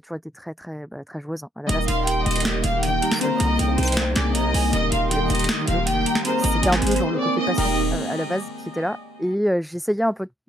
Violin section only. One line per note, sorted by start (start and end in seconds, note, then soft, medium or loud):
1.69 1.85 D#5 loud
1.88 2.04 F5 medium
2.07 2.23 G5 medium
2.26 2.62 D#5 medium
2.64 2.80 F5 medium
2.83 3.19 G5 medium
3.21 3.37 C5 medium
3.40 3.76 D#5 medium
3.78 4.14 C5 medium
4.16 4.32 D5 medium
4.35 4.71 D#5 medium
4.73 4.89 D#5 loud
4.92 5.07 F5 medium
5.11 5.27 G5 medium
5.30 5.66 D#5 medium
5.68 5.83 F5 medium
5.87 6.23 G5 medium
6.25 6.40 C5 medium
6.44 6.80 D#5 medium
6.82 7.17 C5 medium
7.20 7.35 D5 medium
7.39 7.57 D#5 medium
7.58 7.75 D#5 medium